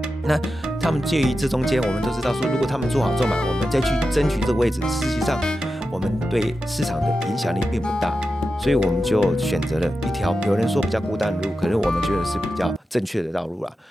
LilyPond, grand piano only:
\new Staff \with { instrumentName = "Grand piano" } { \time 4/4 \key bes \major \tempo 4 = 150 <ees ees' ees''>8 <bes bes' bes''>4 <ees' ees'' ees'''>8 <g g' g''>8 <ees ees' ees''>8 <g g' g''>4 | <ees ees' ees''>4 <a a' a''>4 <ees ees' ees''>8 <a a' a''>4 <f f' f''>8~ | <f f' f''>8 <d' d'' d'''>4 <f' f'' f'''>8 <b b' b''>8 <f f' f''>8 <b b' b''>4 | <ees ees' ees''>4 <g g' g''>4 <ees ees' ees''>8 <a a' a''>4 <f f' f''>8 |
r8 <d' d''>4 <f' f''>8 <bes bes'>8 <f f'>8 <bes bes'>4 | <f f'>4 <aes aes'>4 <f f'>8 <b b'>4 <ees ees'>8~ | <ees ees'>8 <bes bes'>4 <ees' ees''>8 <g g'>8 <ees ees'>8 <g g'>4 | <ees ees'>4 <aes aes'>4 <d d'>8 <f f'>4 <ees ees'>8 | }